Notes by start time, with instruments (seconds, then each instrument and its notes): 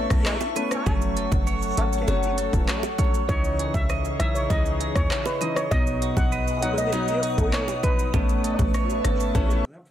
Already playing: clean electric guitar A3 E4 A4 C#5, ambient pad B4 E5 A5 C#6
0.10 808-style bass B1, grand piano A3 B3 C#4, kick, cross-stick, shaker
0.26 clean electric guitar E4, cross-stick, clap, shaker
0.41 high bongo, shaker
0.56 grand piano A3 B3 C#4, clean electric guitar B4, closed hi-hat, low bongo, shaker
0.71 clean electric guitar C#5, cross-stick, shaker
0.86 808-style bass F#1, grand piano F#3 A3 C#4, clean electric guitar F#3, ambient pad A4 C#5 F#5, kick, high bongo, shaker
1.02 shaker
1.17 clean electric guitar A4, closed hi-hat, shaker
1.32 808-style bass F#1, kick, high bongo, shaker
1.47 clean electric guitar C#5, shaker
1.62 shaker
1.77 808-style bass G#1, grand piano F#3 A3 C#4, clean electric guitar A4, closed hi-hat, low bongo, shaker
1.93 shaker
2.07 808-style bass F#1, grand piano F#3 A3 C#4, clean electric guitar F#4, high bongo, shaker
2.23 shaker
2.38 clean electric guitar A4, closed hi-hat, shaker
2.53 808-style bass E1, grand piano F#3 A3 C#4, kick, shaker
2.68 clean electric guitar F#4, cross-stick, clap, shaker
2.83 high bongo, shaker
2.98 grand piano F#3 A3 C#4, clean electric guitar C#5, kick, closed hi-hat, low bongo, shaker
3.14 shaker
3.29 808-style bass C#2, clean electric guitar C#3, grand piano E3 C#4 D#4, ambient pad G#4 C#5 D#5 C#6, steel pan C#5, kick, high bongo, shaker
3.44 shaker
3.59 clean electric guitar G#4, closed hi-hat, shaker
3.74 808-style bass C#2, steel pan E5, kick, high bongo, shaker
3.89 clean electric guitar D#5, cross-stick, shaker
4.05 shaker
4.20 808-style bass B1, grand piano E3 C#4 D#4, clean electric guitar G#4, steel pan E5, cross-stick, closed hi-hat, low bongo, shaker
4.35 steel pan C#5, shaker
4.50 808-style bass C#2, grand piano E3 C#4 D#4, clean electric guitar E4, steel pan D#5, kick, high bongo, shaker
4.66 shaker
4.81 clean electric guitar G#4, closed hi-hat, shaker
4.95 808-style bass D#2, grand piano E3 C#4 D#4, steel pan C#5, kick, cross-stick, shaker
5.11 clean electric guitar E4, cross-stick, clap, shaker
5.26 steel pan B4, high bongo, shaker
5.41 grand piano E3 C#4 D#4, clean electric guitar D#5, closed hi-hat, low bongo, shaker
5.56 steel pan C#5, cross-stick, shaker
5.71 808-style bass B1, clean electric guitar B2, grand piano F#3 B3 D#4, ambient pad B4 F#5 D#6, steel pan D#5, kick, high bongo, shaker
5.87 shaker
6.02 clean electric guitar F#4, closed hi-hat, shaker
6.17 808-style bass B1, steel pan F#5, kick, high bongo, shaker
6.32 clean electric guitar B4, shaker
6.48 shaker
6.62 808-style bass C#2, grand piano F#3 B3 D#4, clean electric guitar F#4, steel pan F#5, closed hi-hat, low bongo, shaker
6.78 steel pan D#5, shaker
6.92 808-style bass B1, grand piano F#3 B3 D#4, clean electric guitar D#4, high bongo, shaker
7.08 shaker
7.23 clean electric guitar F#4, closed hi-hat, shaker
7.38 808-style bass A1, grand piano F#3 B3 D#4, kick, shaker
7.53 clean electric guitar D#4, steel pan C#5, cross-stick, clap, shaker
7.68 high bongo, shaker
7.83 grand piano F#3 B3 D#4, clean electric guitar B4, steel pan B4, kick, closed hi-hat, low bongo, shaker
7.99 shaker
8.14 808-style bass A1, grand piano A3 B3 C#4, clean electric guitar A3, ambient pad E5 A5 C#6, kick, high bongo, shaker
8.29 shaker
8.44 clean electric guitar A4, closed hi-hat, shaker
8.59 808-style bass A1, kick, high bongo, shaker
8.74 clean electric guitar C#5, cross-stick, shaker
8.90 shaker
9.04 808-style bass G#1, grand piano A3 B3 C#4, clean electric guitar A4, cross-stick, closed hi-hat, low bongo, shaker
9.20 shaker
9.35 808-style bass A1, grand piano A3 B3 C#4, clean electric guitar E4, kick, high bongo, shaker
9.50 shaker